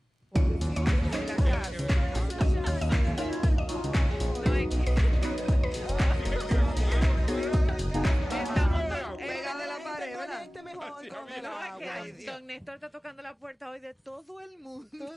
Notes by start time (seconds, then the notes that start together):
0.34 D#2 F#3 C#4 D#4 F4 C#5, kick, closed hi-hat
0.47 F#4
0.61 D#2, closed hi-hat, open hi-hat
0.73 D#2 C#5 D#5, closed hi-hat
0.84 F5, kick, snare, clap, closed hi-hat
1.02 D#2, snare
1.11 F#3 C#4 D#4 G#4 C#5 D#5, clap, closed hi-hat, open hi-hat
1.28 closed hi-hat
1.38 kick, closed hi-hat
1.53 C#5
1.64 closed hi-hat, open hi-hat
1.79 C#2 C#5, closed hi-hat
1.89 finger snap, kick, snare, clap, closed hi-hat
2.15 A#1, snare, closed hi-hat, open hi-hat
2.30 closed hi-hat
2.40 D#2 F#3 C#4 D#4 F#4 D#5, kick, closed hi-hat
2.66 D#2 C#5, open hi-hat
2.81 D#2 D#5, closed hi-hat
2.92 kick, snare, clap, closed hi-hat
3.07 D#2, closed hi-hat
3.17 F#3 C#4 D#4 F4 A#4 F5, closed hi-hat, open hi-hat
3.33 closed hi-hat
3.43 kick, closed hi-hat
3.58 D#5
3.68 F#3 C#4 D#4 F4, closed hi-hat, open hi-hat
3.84 C#2, closed hi-hat
3.94 finger snap, kick, snare, clap, closed hi-hat
4.09 G#4, snare
4.20 A#1, closed hi-hat, open hi-hat
4.35 closed hi-hat
4.45 B1 F#3 B3 D#4 F#4 B4 D#5 D#6, kick, closed hi-hat
4.71 B1, closed hi-hat, open hi-hat
4.82 A#5
4.86 B1 B4, closed hi-hat
4.97 kick, snare, clap, closed hi-hat
5.12 B1, snare
5.22 F#3 B3 D#4 B4 C#5, clap, closed hi-hat, open hi-hat
5.38 closed hi-hat
5.48 kick, closed hi-hat
5.64 B4
5.74 closed hi-hat, open hi-hat
5.89 F#1 C#5, closed hi-hat
5.99 finger snap, kick, snare, clap, closed hi-hat
6.15 A#4
6.25 F#1 A#4, snare, closed hi-hat, open hi-hat
6.40 closed hi-hat
6.50 B1 A#3 B3 D#4 G#4 A#4, kick, closed hi-hat
6.77 B1, open hi-hat
6.92 B1 A#4, closed hi-hat
7.02 kick, snare, clap, closed hi-hat
7.17 B1, closed hi-hat
7.27 A#3 B3 D#4 F#4 G#4 C#5, closed hi-hat, open hi-hat
7.43 closed hi-hat
7.53 kick, closed hi-hat
7.69 F#4
7.79 F#1, closed hi-hat, open hi-hat
7.94 F#1 A#3 B3 D#4 G#4, closed hi-hat
8.05 C#5, finger snap, kick, snare, clap, closed hi-hat
8.20 snare
8.30 A#3 B3 D#4 F#4, snare, closed hi-hat, open hi-hat
8.45 closed hi-hat
8.54 D#2 F#3 C#4 D#4 F4 F#4, kick
8.65 F#4
8.73 D#5
8.80 F5